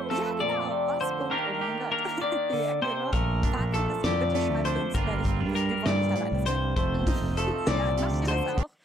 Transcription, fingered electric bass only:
3.13 3.40 A#1 medium
3.59 3.86 A#1 medium
4.04 4.50 F2 medium
4.50 4.77 D2 medium
4.94 5.42 G1 medium
5.41 5.68 G2 medium
5.86 6.14 G2 medium
6.32 6.73 C2 medium
6.76 7.04 F1 medium
7.22 7.50 F1 medium
7.67 8.13 C2 medium
8.13 8.40 D2 medium
8.57 8.63 D#2 medium

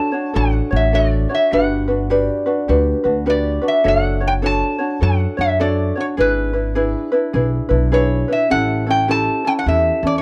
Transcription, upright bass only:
0.36 0.59 A1 loud
0.72 1.24 A1 medium
1.53 2.28 G1 medium
2.69 2.93 D2 medium
3.05 3.57 D2 medium
3.85 4.61 F#1 medium
5.02 5.25 F#2 medium
5.39 5.90 F#2 medium
6.18 6.94 G#1 medium
7.34 7.58 B1 medium
7.71 8.22 B1 medium
8.51 9.27 A1 medium
9.66 9.90 E2 medium
10.03 10.21 E2 medium

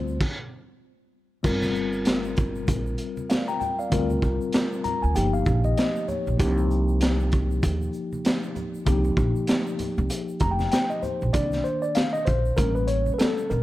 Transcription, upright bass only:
0.00 0.19 D2 medium
1.44 2.68 G1 medium
2.68 2.93 A#1 medium
3.92 4.17 D2 loud
4.23 4.37 C2 medium
5.04 5.13 D2 medium
5.16 5.41 G1 loud
5.47 5.71 A#1 medium
6.27 6.37 A#1 medium
6.40 7.59 C2 loud
7.63 7.88 D#2 medium
8.87 9.12 C2 loud
9.17 9.32 A#1 medium
9.98 10.08 C2 loud
10.41 10.66 F1 medium
11.22 11.32 A#1 medium
11.34 11.59 C2 medium
12.28 12.52 A#1 medium
12.58 13.08 A1 medium
13.51 13.62 A#1 medium

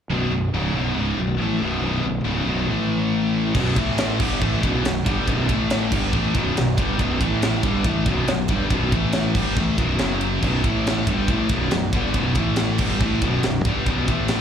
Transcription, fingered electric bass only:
0.10 0.30 B0 medium
0.30 0.51 B0 medium
0.52 0.73 C#1 medium
0.74 0.95 B0 medium
0.96 1.16 C#1 medium
1.17 1.38 B0 medium
1.38 1.59 A1 medium
1.59 1.80 B0 medium
1.82 2.02 B0 loud
2.04 2.23 B0 medium
2.24 2.45 C#1 medium
2.46 2.67 B0 medium
2.67 3.51 A1 medium
3.55 3.75 B0 loud
3.76 4.17 A1 medium
4.20 4.40 G1 medium
4.41 4.62 A1 loud
4.63 4.83 B0 medium
4.84 5.04 B0 medium
5.06 5.26 G1 medium
5.28 5.48 B0 loud
5.49 5.89 A1 medium
5.92 6.12 G1 loud
6.13 6.33 A1 medium
6.35 6.55 B0 medium
6.56 6.76 B0 medium
6.78 6.98 G1 medium
6.99 7.19 B0 loud
7.20 7.61 A1 medium
7.63 7.84 G1 medium
7.85 8.05 A1 medium
8.06 8.26 B0 medium
8.27 8.48 B0 medium
8.49 8.70 G1 medium
8.70 8.91 B0 loud
8.92 9.32 A1 medium
9.36 9.56 G1 medium
9.56 9.77 A1 medium
9.77 9.98 B0 medium
10.00 10.40 F#1 medium
10.42 10.63 B0 loud
10.65 11.05 A1 medium
11.07 11.27 G1 medium
11.28 11.48 A1 medium
11.49 11.70 B0 loud
11.73 11.92 B0 medium
11.93 12.13 G1 medium
12.14 12.35 B0 loud
12.35 12.76 A1 loud
12.79 12.99 G1 loud
13.00 13.20 A1 medium
13.22 13.42 B0 loud
13.45 13.64 B0 medium
13.65 13.85 G1 medium
13.87 14.07 B0 loud
14.09 14.40 A1 medium

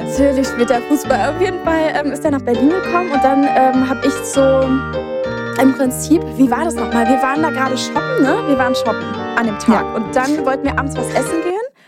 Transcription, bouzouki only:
0.00 0.47 C5 medium
0.44 0.59 D5 medium
0.59 0.73 A#4 medium
0.73 1.02 A4 medium
1.04 1.91 A4 medium
2.54 2.69 C5 medium
2.70 2.83 D5 medium
2.83 3.12 D#5 medium
3.14 3.42 G5 loud
3.43 3.72 G5 loud
3.73 4.02 D#5 medium
4.02 4.18 D5 medium
4.16 4.32 C5 medium
4.33 4.61 A#4 loud
4.62 4.93 A#4 medium
4.93 5.22 C5 medium
5.24 5.30 D5 medium
5.31 5.36 D5 medium
5.37 5.45 D5 medium
5.46 5.54 D5 medium
5.55 5.62 D5 medium
5.63 5.67 D5 medium
5.69 5.76 D5 medium
6.78 6.91 F#5 medium
6.92 7.04 G5 medium
7.05 7.35 G5 medium
7.35 7.63 D#5 medium
7.66 7.95 D#5 medium
7.95 8.23 D5 medium
8.25 8.81 C5 medium
8.85 9.00 D5 medium
9.01 9.13 A#4 medium
9.14 9.43 A4 medium
9.44 10.31 A4 medium
10.95 11.10 C5 medium
11.10 11.25 D5 medium
11.26 11.50 D#5 medium

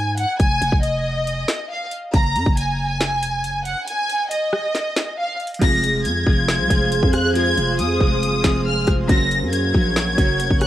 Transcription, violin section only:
0.00 0.14 G#5 medium
0.18 0.36 F#5 medium
0.40 0.81 G#5 loud
0.83 1.66 D#5 medium
1.71 1.89 F5 medium
2.14 2.55 A#5 loud
2.57 3.62 G#5 medium
3.65 3.84 F#5 medium
3.88 4.28 G#5 loud
4.30 5.14 D#5 medium
5.18 5.37 F5 medium
5.62 6.03 A#6 loud
6.05 7.10 G#6 medium
7.14 7.32 F#6 loud
7.36 7.76 G#6 loud
7.79 8.62 D#6 medium
8.67 8.85 F6 medium
9.09 9.50 A#6 loud
9.52 10.57 G#6 medium
10.61 10.67 F#6 medium

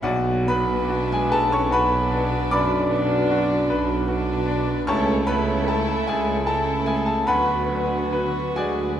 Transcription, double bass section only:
0.01 1.15 B1 medium
1.29 2.36 B1 medium
2.50 3.55 B1 medium
3.70 4.73 B1 medium
4.88 5.93 C#2 medium
6.07 7.12 C#2 medium
7.27 8.40 D2 medium
8.56 8.99 D2 medium

